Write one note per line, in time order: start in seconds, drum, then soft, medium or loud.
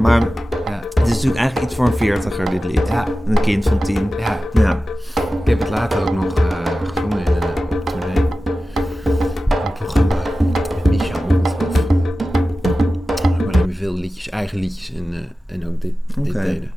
0.07 bombo low medium
0.07 cowbell soft
0.07 djembe tone medium
0.07 djembe bass medium
0.21 bombo rim medium
0.21 cowbell soft
0.21 djembe tone medium
0.37 djembe slap medium
0.52 cowbell soft
0.52 djembe slap medium
0.52 djembe tone medium
0.67 bombo rim medium
0.82 cowbell soft
0.82 djembe slap soft
0.97 bombo low medium
0.97 cowbell medium
0.97 djembe slap medium
0.97 djembe bass medium
1.12 bombo rim medium
1.12 djembe tone medium
1.12 djembe tone soft
1.27 cowbell soft
1.27 djembe tone medium
1.41 djembe slap soft
1.56 bombo rim medium
1.56 cowbell soft
1.56 djembe slap medium
1.72 djembe tone medium
1.86 bombo low medium
1.86 cowbell soft
1.86 djembe slap medium
1.86 djembe bass medium
2.01 bombo rim medium
2.01 cowbell soft
2.01 djembe slap soft
2.01 djembe tone medium
2.16 djembe slap medium
2.16 djembe tone medium
2.31 cowbell soft
2.31 djembe tone medium
2.46 bombo rim medium
2.46 djembe slap medium
2.46 djembe slap soft
2.62 cowbell soft
2.62 djembe slap soft
2.77 bombo low medium
2.77 cowbell medium
2.77 djembe slap medium
2.77 djembe bass medium
2.91 bombo rim medium
2.91 djembe tone medium
3.07 cowbell soft
3.07 djembe tone medium
3.37 bombo rim medium
3.37 cowbell soft
3.37 djembe slap medium
3.52 djembe tone medium
3.66 bombo low medium
3.66 cowbell soft
3.66 djembe slap medium
3.66 djembe bass medium
3.82 bombo rim medium
3.82 cowbell soft
3.82 djembe tone medium
3.96 djembe slap medium
3.96 djembe tone medium
4.11 cowbell soft
4.11 djembe tone medium
4.26 bombo rim medium
4.26 djembe slap medium
4.42 cowbell soft
4.42 djembe slap soft
4.56 bombo low medium
4.56 cowbell medium
4.56 djembe slap medium
4.56 djembe bass medium
4.72 bombo rim medium
4.72 djembe tone medium
4.87 cowbell soft
5.17 bombo rim medium
5.17 cowbell soft
5.17 djembe slap medium
5.32 djembe tone medium
5.47 bombo low medium
5.47 cowbell soft
5.47 djembe tone medium
5.47 djembe bass medium
5.61 bombo rim medium
5.61 cowbell soft
5.61 djembe slap medium
5.77 djembe slap medium
5.91 cowbell medium
5.91 djembe slap loud
5.91 djembe tone medium
6.06 bombo rim medium
6.06 djembe tone medium
6.22 cowbell soft
6.22 djembe slap soft
6.22 djembe tone medium
6.36 bombo low medium
6.36 cowbell medium
6.36 djembe slap medium
6.36 djembe bass medium
6.51 djembe slap medium
6.51 djembe tone medium
6.66 cowbell soft
6.66 djembe slap medium
6.81 djembe tone medium
6.97 bombo rim medium
6.97 cowbell soft
6.97 djembe slap medium
6.97 djembe tone medium
7.11 djembe slap medium
7.11 djembe tone soft
7.27 bombo low medium
7.27 cowbell medium
7.27 djembe slap medium
7.27 djembe bass medium
7.42 bombo rim medium
7.42 cowbell soft
7.42 djembe slap medium
7.57 djembe slap medium
7.57 djembe tone medium
7.71 cowbell medium
7.71 djembe tone medium
7.87 bombo rim medium
7.87 djembe slap medium
8.02 cowbell soft
8.02 djembe slap medium
8.02 djembe slap soft
8.16 bombo low medium
8.16 cowbell medium
8.16 djembe slap medium
8.16 djembe tone medium
8.16 djembe bass medium
8.31 bombo rim medium
8.31 djembe slap soft
8.31 djembe tone medium
8.46 cowbell soft
8.46 djembe tone medium
8.76 bombo rim medium
8.76 cowbell soft
8.76 djembe slap medium
8.76 djembe tone medium
8.92 djembe tone soft
9.06 bombo rim soft
9.06 bombo low medium
9.06 cowbell soft
9.06 djembe tone medium
9.06 djembe bass medium
9.20 bombo rim medium
9.20 cowbell soft
9.20 djembe tone medium
9.37 djembe slap medium
9.51 bombo rim soft
9.51 cowbell soft
9.51 djembe slap loud
9.51 djembe tone soft
9.66 bombo rim medium
9.81 cowbell soft
9.96 bombo low loud
9.96 cowbell medium
9.96 djembe slap medium
9.96 djembe bass loud
9.96 djembe bass medium
9.96 low conga medium
10.11 bombo rim medium
10.11 djembe slap medium
10.11 djembe tone medium
10.25 cowbell soft
10.25 djembe slap medium
10.40 high conga medium
10.40 djembe bass medium
10.55 bombo rim medium
10.55 cowbell soft
10.55 djembe slap medium
10.55 high conga soft
10.71 djembe slap medium
10.71 djembe tone medium
10.85 bombo low loud
10.85 cowbell soft
10.85 high conga soft
10.85 djembe bass loud
10.85 djembe bass medium
10.85 low conga medium
11.00 bombo rim medium
11.00 cowbell soft
11.00 djembe slap medium
11.00 high conga medium
11.15 djembe slap medium
11.30 cowbell medium
11.30 djembe tone medium
11.30 djembe bass loud
11.45 bombo rim medium
11.45 djembe slap medium
11.60 cowbell soft
11.60 djembe slap medium
11.60 high conga medium
11.75 bombo low loud
11.75 cowbell medium
11.75 djembe slap medium
11.75 djembe bass medium
11.75 low conga medium
11.90 bombo rim medium
11.90 djembe tone medium
11.90 djembe bass loud
12.05 cowbell soft
12.20 djembe slap medium
12.20 high conga medium
12.34 bombo rim medium
12.34 cowbell soft
12.34 djembe slap medium
12.34 high conga soft
12.34 djembe bass medium
12.49 djembe tone medium
12.64 bombo low medium
12.64 cowbell medium
12.64 djembe slap medium
12.64 high conga soft
12.64 djembe bass medium
12.64 low conga medium
12.79 bombo rim medium
12.79 cowbell soft
12.79 high conga medium
12.79 djembe bass medium
13.09 cowbell medium
13.09 djembe slap medium
13.09 djembe tone medium
13.24 bombo rim medium
13.24 djembe bass loud
13.39 cowbell soft
13.39 djembe slap soft
13.39 high conga medium
13.54 bombo low loud
13.54 cowbell medium
13.54 djembe slap medium
13.54 djembe bass medium
13.54 low conga medium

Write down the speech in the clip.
Maar Ja. het is natuurlijk eigenlijk iets voor een veertiger, dit lied. Ja, Een kind van tien. ja. Ja. Ik heb het later ook nog eh, gezongen in een, op tournee. In een programma met Misha Molthof. Waarin we veel liedjes, eigen liedjes en, eh, en ook dit, deden.